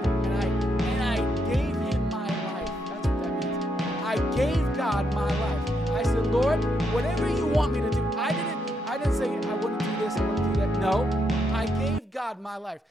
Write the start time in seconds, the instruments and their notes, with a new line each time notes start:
0.03 fingered electric bass B1, electric grand piano F#3 A3 C#4 E4 G#4, ambient pad A3 E5 G#5 C#6, kick, closed hi-hat
0.24 closed hi-hat
0.42 snare, closed hi-hat
0.61 closed hi-hat
0.79 snare, closed hi-hat
0.99 closed hi-hat
1.16 electric grand piano F#3 A3 C#4 E4 G#4, closed hi-hat
1.37 fingered electric bass F#1, closed hi-hat
1.54 fingered electric bass E2, kick, closed hi-hat
1.74 closed hi-hat
1.92 fingered electric bass B1, kick, closed hi-hat
2.11 closed hi-hat
2.29 snare, closed hi-hat
2.49 closed hi-hat
2.67 closed hi-hat
2.86 closed hi-hat
3.04 electric grand piano F#3 B3 C#4 D#4 G#4, ambient pad B4 F#5, kick, closed hi-hat
3.24 closed hi-hat
3.42 snare, closed hi-hat
3.61 closed hi-hat
3.79 snare, closed hi-hat
3.99 closed hi-hat
4.16 electric grand piano F#3 B3 C#4 D#4 G#4, kick, closed hi-hat
4.37 fingered electric bass C#2, closed hi-hat
4.54 fingered electric bass B1, kick, closed hi-hat
4.74 closed hi-hat
4.92 fingered electric bass C#2, closed hi-hat
5.12 closed hi-hat
5.30 snare, closed hi-hat
5.49 closed hi-hat
5.67 fingered electric bass A1, ambient pad C#6, closed hi-hat
5.87 closed hi-hat
6.03 fingered electric bass A1, electric grand piano A3 B3 C#4 E4 G#4, kick, closed hi-hat
6.24 closed hi-hat
6.43 snare, closed hi-hat
6.62 closed hi-hat
6.80 snare, closed hi-hat
7.00 closed hi-hat
7.16 electric grand piano A3 B3 C#4 E4 G#4, closed hi-hat
7.37 fingered electric bass E1, closed hi-hat
7.55 fingered electric bass C#2, kick, closed hi-hat
7.74 closed hi-hat
7.92 fingered electric bass A1, kick, closed hi-hat
8.12 closed hi-hat
8.30 snare, closed hi-hat
8.50 closed hi-hat
8.67 ambient pad A3 F#5 E6, closed hi-hat
8.87 closed hi-hat
9.04 electric grand piano F#3 A3 C#4 E4 G#4, kick, closed hi-hat
9.25 closed hi-hat
9.43 snare, closed hi-hat
9.62 closed hi-hat
9.80 snare, closed hi-hat
10.00 closed hi-hat
10.15 electric grand piano F#3 A3 C#4 E4 G#4, kick, closed hi-hat
10.37 fingered electric bass F#1, closed hi-hat
10.55 fingered electric bass A1, kick, closed hi-hat
10.74 closed hi-hat
10.92 fingered electric bass C#2, closed hi-hat
11.12 closed hi-hat
11.30 snare, closed hi-hat
11.49 closed hi-hat
11.67 fingered electric bass F#1, closed hi-hat
11.87 closed hi-hat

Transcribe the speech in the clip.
And I, and I gave him my life. That's what that means. Yeah. I gave God my life. I said, Lord, whatever you want me to do. I didn't, I didn't say I want to do this, I want to do that. No, I gave God my life.